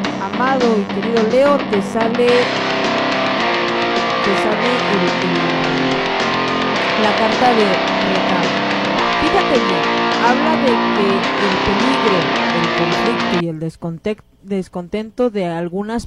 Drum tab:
CC |----------------|x---------------|----------------|----------------|
RD |----------------|--x-x-x-x-x-x-x-|x-x-x-x-x-x-x-x-|x-x-x-x-x-x-x-x-|
HH |o---o-----------|----------------|----------------|----------------|
SD |----o---oo------|----o-------o---|----o-------o---|----o-------o---|
T1 |-----------o----|----------------|----------------|----------------|
T2 |------------o---|----------------|----------------|----------------|
FT |--------------oo|----------------|----------------|----------------|
BD |o-------o-------|oooooooooooooooo|oooooooooooooooo|oooooooooooooooo|

CC |----------------|x---------------|
RD |x-x-x-x---------|x-x-x-x-x-x-x-x-|
HH |----------------|----------------|
SD |----o---oo------|----o-------o---|
T1 |-----------o----|----------------|
T2 |------------o---|----------------|
FT |--------------oo|----------------|
BD |ooooooooo---o---|oooooooooooooooo|